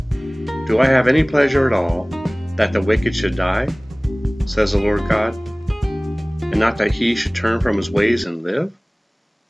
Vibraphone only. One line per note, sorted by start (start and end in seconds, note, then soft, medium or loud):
0.11 1.12 A#3 medium
0.11 1.13 D4 medium
0.11 1.13 F4 medium
0.11 1.13 G4 medium
1.17 1.45 A3 medium
1.17 1.45 D4 medium
1.17 1.46 D#4 medium
1.17 1.46 G4 medium
1.89 2.34 A3 medium
1.89 2.34 C4 medium
1.89 2.34 D#4 medium
1.89 2.35 G4 medium
2.61 2.96 G#3 medium
2.61 2.96 C4 medium
2.61 2.97 D#4 medium
2.61 2.97 F4 medium
2.97 3.24 G#3 medium
2.97 3.24 C4 medium
2.97 3.25 D#4 medium
2.97 3.25 F4 medium
4.03 4.31 G#3 medium
4.03 4.31 C4 medium
4.03 4.31 D#4 medium
4.03 4.31 G4 loud
4.74 5.19 G#3 medium
4.74 5.19 C4 medium
4.74 5.20 D#4 medium
4.74 5.20 G4 medium
5.82 6.09 A#3 medium
5.82 6.10 D4 medium
5.82 6.10 F4 medium
5.82 6.10 G4 medium
6.89 7.17 A3 medium
6.89 7.17 D4 medium
6.89 7.17 D#4 medium
6.89 7.17 G4 medium
7.60 7.95 A3 medium
7.60 7.96 C4 medium
7.60 7.96 D#4 medium
7.60 7.96 G4 medium
7.96 8.24 A3 medium
7.96 8.24 C4 medium
7.96 8.24 D#4 medium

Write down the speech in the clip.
Do I have any pleasure at all that the wicked should die, says the Lord God, and not that he should turn from his ways and live?